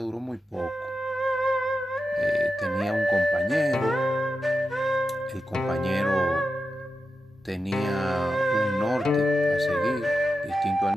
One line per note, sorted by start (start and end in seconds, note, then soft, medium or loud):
0.54 1.99 C5 medium
1.98 2.60 D5 medium
2.58 2.83 C5 medium
2.81 2.90 F5 medium
2.89 3.47 D5 medium
3.49 3.75 D5 medium
3.73 5.53 C3 medium
3.80 4.35 C5 medium
4.42 4.68 D5 medium
4.69 5.28 C5 medium
5.55 7.71 C3 medium
5.60 6.04 C5 medium
6.04 6.16 C#5 medium
6.16 6.29 C5 medium
6.29 6.41 C#5 medium
6.41 6.84 C5 medium
7.72 9.07 C3 medium
7.72 9.02 C5 medium
9.01 9.11 F5 medium
9.05 10.94 D3 soft
9.05 9.70 D5 medium
9.68 9.99 C5 medium
10.01 10.44 D5 medium
10.49 10.94 G5 loud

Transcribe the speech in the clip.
duró muy poco. Eh, tenía un compañero, el compañero tenía un norte a seguir, distinto al